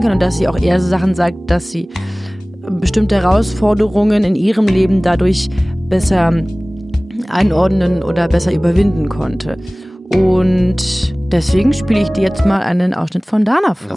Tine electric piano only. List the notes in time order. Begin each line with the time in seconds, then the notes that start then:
Already playing: G#3 C4 F4 G5 G#5
0.15 D4 G#4 A#5
0.36 F4 A#4
0.56 A#3 C4
0.61 F4 G4
2.64 D4 G4
2.87 D#4 A4
3.10 F4 A#4
3.30 A3 C#4 D4 F#4
4.66 G#3 C4 D4 F4
6.00 G#3 B3
6.05 C#4 E4
7.41 E4 A4
7.63 F#4 B4
7.85 G#4 C#5
8.09 F#4 B4
8.32 E4 A4
8.54 D#4 G#4
8.75 A#3 B3 D4 F#4
10.12 A3 B3 D4 F4 B4
11.49 G#3 A3 C#4 E4 C#5
11.94 D#4 D#5
12.39 E4 E5